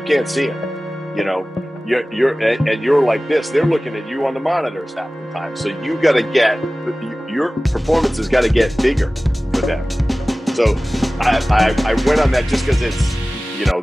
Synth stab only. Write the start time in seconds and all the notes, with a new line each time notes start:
Already playing: F#3 D#4 F4 C#5
0.63 F#3 D#4 F4 C#5
1.19 F#3 D#4 F4 C#5
1.57 F#3 D#4 F4 C#5
2.60 D#3 A#3 C#4 F4 C5
3.63 D#3 A#3 C#4 F4 C5
5.60 D#3 A#3 C#4 F4 C5
6.63 D#3 A#3 C#4 F4 C5
7.56 D#3 A#3 C#4 F4 C5
8.60 F#3 D#4 F4 C#5
9.63 F#3 D#4 F4 C#5
11.60 F#3 D#4 F4 C#5